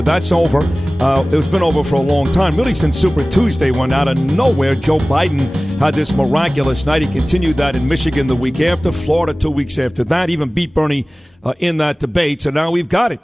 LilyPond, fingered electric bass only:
\new Staff \with { instrumentName = "Fingered electric bass" } { \clef bass \time 4/4 \key f \minor \tempo 4 = 109 f,8. c,16 f,4 f,4 f8. f,16 | ees,8. bes,,16 ees,4 e,4 e8. g,16 | fis,8. a,,16 fis,4 g,4 g8. des16 | c,8. g,16 c,4 c,4 c8. e,16 |
f,,1~ | f,,1 | }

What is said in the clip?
That's over. Uh, it's been over for a long time, really since Super Tuesday when out of nowhere Joe Biden had this miraculous night. He continued that in Michigan the week after, Florida two weeks after that, even beat Bernie uh, in that debate. So now we've got it.